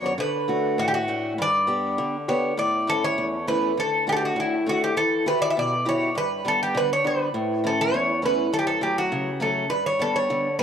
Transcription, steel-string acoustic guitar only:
0.00 0.17 F#2 medium
0.00 0.12 B3 soft
0.00 0.13 D4 soft
0.00 0.13 F#4 soft
0.18 0.76 D3 medium
0.48 0.96 A3 soft
0.48 0.96 D4 soft
0.48 0.97 F#4 medium
0.78 1.36 A2 medium
1.08 1.32 A3 soft
1.08 1.32 D4 soft
1.08 1.32 F#4 soft
1.38 1.96 G2 medium
1.67 2.15 B3 soft
1.67 2.15 D4 soft
1.67 2.16 G4 medium
1.98 2.56 D3 medium
2.28 2.52 B3 soft
2.28 2.52 D4 soft
2.28 2.52 G4 medium
2.57 3.15 A2 medium
2.87 3.35 A3 soft
2.87 3.35 C#4 soft
2.87 3.35 E4 soft
3.18 3.75 E2 medium
3.47 3.71 A3 medium
3.47 3.71 C#4 soft
3.47 3.71 E4 medium
3.77 4.35 D3 soft
4.07 4.54 A3 soft
4.07 4.54 D4 soft
4.07 4.55 F#4 medium
4.36 4.94 A2 medium
4.66 4.90 A3 soft
4.66 4.90 D4 soft
4.66 4.90 F#4 soft
4.97 5.54 E3 medium
5.26 5.73 E4 soft
5.26 5.74 F#4 soft
5.26 5.74 G4 medium
5.57 6.14 B2 medium
5.85 6.09 E4 soft
5.85 6.09 F#4 soft
5.85 6.09 G4 medium
6.15 6.72 G2 medium
6.45 6.92 G3 soft
6.45 6.92 B3 soft
6.45 6.93 D4 soft
6.74 7.32 D3 medium
7.04 7.28 G3 soft
7.04 7.28 B3 soft
7.04 7.28 D4 medium
7.34 7.91 A2 medium
7.64 8.11 E3 soft
7.64 8.11 A3 soft
7.64 8.11 C#4 soft
7.94 8.51 E2 medium
8.22 8.46 E3 soft
8.22 8.46 A3 soft
8.22 8.47 C#4 medium
8.53 9.10 F#2 soft
8.81 9.29 F#3 soft
8.81 9.29 A3 soft
8.81 9.29 C#4 soft
9.12 9.69 C#3 medium
9.40 9.64 F#3 soft
9.40 9.64 A3 soft
9.40 9.65 C#4 medium
9.70 10.27 G2 medium
9.99 10.47 G3 soft
9.99 10.47 B3 soft
9.99 10.47 D4 medium
10.30 10.63 D3 medium
10.59 10.63 G3 medium
10.59 10.63 B3 soft

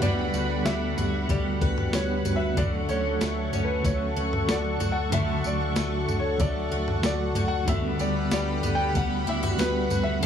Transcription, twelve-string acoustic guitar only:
0.00 2.57 D3 medium
0.00 1.29 G3 medium
0.00 0.66 D4 medium
0.00 0.33 F#4 medium
0.00 1.60 B4 medium
0.34 0.98 F#4 medium
0.66 2.88 D4 medium
0.98 1.93 F#4 medium
1.30 2.64 G3 medium
1.62 2.24 B4 medium
1.94 4.16 F#4 medium
2.25 2.63 B4 medium
2.57 5.12 D3 medium
2.89 3.52 C#4 medium
3.21 3.83 A3 medium
3.53 4.49 C#4 medium
3.85 5.74 A3 medium
4.16 4.80 F#4 medium
4.80 6.71 F#4 medium
5.12 7.67 D3 loud
5.76 6.38 A3 medium
6.40 7.74 A3 medium
6.72 7.35 F#4 medium
7.36 8.34 F#4 medium
7.68 10.22 D3 medium
7.99 8.63 B3 medium
8.31 8.94 G3 medium
8.63 9.58 B3 medium
8.95 10.26 G3 medium
9.27 9.43 E4 medium
9.43 9.89 F#4 medium
9.59 10.26 B3 medium
9.90 10.26 F#4 medium
10.23 10.26 D3 medium

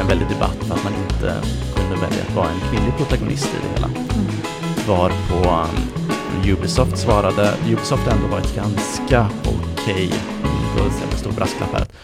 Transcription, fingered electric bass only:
0.10 0.25 A1 loud
0.43 muted fingered electric bass stroke soft
0.62 0.74 A2 loud
0.94 muted fingered electric bass stroke medium
1.10 1.25 A1 loud
1.43 1.70 B1 medium
2.29 2.40 A2 loud
2.62 2.74 C2 medium
2.77 2.92 C#2 loud
3.10 muted fingered electric bass stroke medium
3.30 3.41 C#3 medium
3.63 muted fingered electric bass stroke soft
3.77 3.92 B2 medium
4.11 4.37 G#2 loud
5.10 5.25 F#2 medium
5.29 5.41 D#2 medium
5.44 5.59 E2 loud
5.77 muted fingered electric bass stroke soft
5.96 6.07 E3 medium
6.29 muted fingered electric bass stroke soft
6.43 6.58 E2 loud
6.77 7.04 F#2 loud
7.61 7.73 E3 loud
7.95 8.07 G#1 medium
8.11 8.25 A1 loud
8.44 muted fingered electric bass stroke soft
8.61 8.73 A2 medium
8.95 muted fingered electric bass stroke soft
9.10 9.26 G#2 medium
9.45 9.71 E2 medium
10.44 10.59 C#2 loud
10.63 10.75 G#1 medium
10.78 10.93 A1 medium
11.11 muted fingered electric bass stroke soft
11.31 11.42 A2 medium
11.65 muted fingered electric bass stroke medium
11.78 11.84 A1 medium

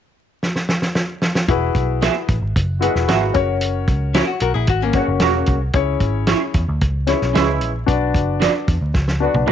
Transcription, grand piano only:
1.48 2.33 E4 medium
1.48 2.33 F#4 medium
1.48 2.34 G#4 medium
1.48 2.34 B4 medium
2.81 3.34 E4 medium
2.81 3.33 F#4 medium
2.81 3.35 G#4 medium
2.81 3.35 B4 medium
3.34 4.20 C#4 medium
3.34 4.20 F#4 medium
3.34 4.20 A#4 medium
3.34 4.20 C#5 medium
4.95 5.58 C#4 medium
4.95 5.58 F#4 medium
4.95 5.58 A#4 medium
4.95 5.59 C#5 medium
5.74 6.59 C#4 medium
5.74 6.59 E4 medium
5.74 6.59 G#4 medium
5.74 6.59 C#5 medium
7.07 7.70 C#4 medium
7.07 7.71 E4 medium
7.07 7.71 G#4 medium
7.07 7.71 C#5 medium
7.86 8.71 D4 medium
7.86 8.71 F#4 medium
7.86 8.72 B4 medium
7.86 8.72 D5 medium
9.20 9.51 D4 medium
9.20 9.51 F#4 medium
9.20 9.51 B4 medium
9.20 9.51 D5 medium

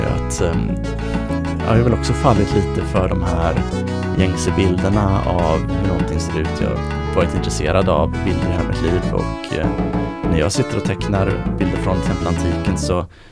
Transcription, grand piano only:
0.07 0.33 B3 medium
0.07 0.33 B4 medium
0.38 0.63 G#3 medium
0.38 0.63 G#4 medium
0.68 0.81 C#4 medium
0.68 0.81 C#5 medium
0.83 1.09 C#3 medium
0.83 1.09 C#4 medium
0.83 1.09 C#5 medium
1.14 1.26 A3 medium
1.14 1.27 A4 medium
1.14 1.27 A5 medium
1.29 1.54 C#3 medium
1.29 1.54 C#4 medium
1.29 1.55 C#5 medium
1.60 1.85 A3 medium
1.60 1.85 A4 medium
1.60 1.85 A5 medium
1.90 2.15 C#4 medium
1.90 2.15 C#5 medium
1.90 2.15 C#6 medium
2.21 2.33 G#3 medium
2.21 2.33 G#4 medium
2.21 2.33 G#5 medium
2.36 2.48 C#3 medium
2.36 2.48 C#4 medium
2.36 2.48 C#5 medium
2.51 2.76 G#3 medium
2.51 2.76 G#4 medium
2.51 2.76 G#5 medium
2.81 3.06 E3 medium
2.81 3.06 E4 medium
2.81 3.07 E5 medium
3.11 3.24 B3 medium
3.11 3.24 B4 medium
3.11 3.24 B5 medium
3.26 3.51 B2 medium
3.26 3.52 B3 medium
3.26 3.52 B4 medium
3.57 3.69 F#3 medium
3.57 3.70 F#4 medium
3.57 3.70 F#5 medium
3.72 3.97 B2 medium
3.72 3.97 B3 medium
3.72 3.97 B4 medium
4.02 4.27 F#3 medium
4.02 4.28 F#4 medium
4.02 4.28 F#5 medium
4.33 4.58 B3 medium
4.33 4.58 B4 medium
4.33 4.58 B5 medium
4.64 4.76 E3 medium
4.64 4.76 E4 medium
4.64 4.76 E5 medium
4.79 4.91 B2 medium
4.79 4.91 B3 medium
4.79 4.91 B4 medium
4.94 5.19 E3 medium
4.94 5.19 E4 medium
4.94 5.19 E5 medium
5.24 5.49 D3 medium
5.24 5.49 D4 medium
5.24 5.49 D5 medium
5.54 5.67 C#4 medium
5.54 5.67 C#5 medium
5.54 5.67 C#6 medium
5.69 5.94 C#3 medium
5.69 5.94 C#4 medium
5.69 5.95 C#5 medium
6.00 6.12 A3 medium
6.00 6.12 A4 medium
6.00 6.13 A5 medium
6.15 6.40 C#3 medium
6.15 6.40 C#4 medium
6.15 6.40 C#5 medium
6.45 6.70 A3 medium
6.45 6.70 A4 medium
6.45 6.70 A5 medium
6.75 7.00 D4 medium
6.75 7.01 D5 medium
6.75 7.01 D6 medium
7.06 7.19 A3 medium
7.06 7.19 A4 medium
7.06 7.19 A5 medium
7.22 7.34 D3 medium
7.22 7.34 D4 medium
7.22 7.34 D5 medium
7.36 7.61 A3 medium
7.36 7.62 F#4 medium
7.36 7.62 F#5 medium
7.67 7.92 F#3 medium
7.67 7.92 F#4 medium
7.67 7.92 F#5 medium
7.97 8.10 B3 medium
7.97 8.10 B4 medium
7.97 8.10 B5 medium
8.12 8.37 B2 medium
8.12 8.37 B3 medium
8.12 8.38 B4 medium
8.43 8.55 E3 medium
8.43 8.55 E4 medium
8.43 8.55 E5 medium
8.58 8.83 B2 medium
8.58 8.83 B3 medium
8.58 8.83 B4 medium
8.88 9.13 E3 medium
8.88 9.13 E4 medium
8.88 9.13 E5 medium
9.18 9.31 C#4 medium
9.18 9.31 C#5 medium
9.18 9.31 C#6 medium
9.63 9.73 E4 medium
9.63 9.73 G#4 medium
9.63 9.73 A4 medium
9.78 9.88 E4 medium
9.78 9.88 G#4 loud
9.78 9.88 A4 medium
9.93 10.03 E4 medium
9.93 10.03 G#4 medium
9.93 10.03 A4 medium
10.24 10.34 E4 medium
10.24 10.34 G#4 medium
10.24 10.34 A4 medium
10.54 10.79 D3 medium
10.54 10.80 D4 medium
10.54 10.80 D5 medium
10.85 11.10 F3 medium
10.85 11.10 F4 medium
10.85 11.10 A4 medium
11.15 11.27 D3 medium
11.15 11.28 D4 medium
11.15 11.28 D5 medium
11.30 11.55 F3 medium
11.30 11.55 F4 medium
11.30 11.55 A4 medium
11.60 11.73 C#3 medium
11.60 11.73 C#4 medium
11.60 11.73 C#5 medium
11.75 11.88 E3 medium
11.75 11.88 E4 medium
11.75 11.88 G#4 medium
11.91 12.16 C#3 medium
11.91 12.16 C#4 medium
11.91 12.16 C#5 medium
12.21 12.34 E3 medium
12.21 12.34 E4 medium
12.21 12.34 G#4 medium
12.36 12.49 C#3 medium
12.36 12.49 C#4 medium
12.36 12.49 C#5 medium
12.52 12.77 E3 medium
12.52 12.77 E4 medium
12.52 12.77 G#4 medium
12.82 12.94 D3 medium
12.82 12.94 D4 medium
12.82 12.94 D5 medium

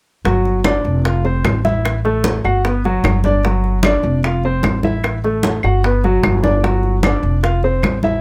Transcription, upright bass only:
0.25 0.81 G1 medium
0.84 1.41 F1 medium
1.45 2.39 A1 medium
2.44 3.00 G1 medium
3.04 3.98 G1 medium
4.04 4.60 F1 medium
4.64 5.58 A1 medium
5.64 6.20 G1 medium
6.23 7.17 G1 medium
7.23 7.79 F1 medium
7.82 8.20 A1 medium

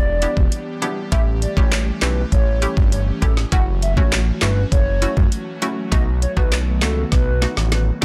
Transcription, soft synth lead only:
0.00 0.34 D5 loud
1.12 1.22 E5 loud
1.42 1.52 D5 medium
1.57 1.77 C#5 medium
2.02 2.22 B4 medium
2.32 2.74 C#5 loud
2.92 3.02 C#5 medium
3.22 3.32 A4 medium
3.52 3.62 F#5 loud
3.82 3.92 E5 medium
3.97 4.17 C#5 medium
4.42 4.62 B4 medium
4.72 5.14 C#5 loud
5.92 6.02 D#5 loud
6.22 6.32 C#5 medium
6.37 6.57 B4 medium
6.82 7.02 A4 medium
7.12 7.55 B4 loud
7.73 7.82 B4 medium

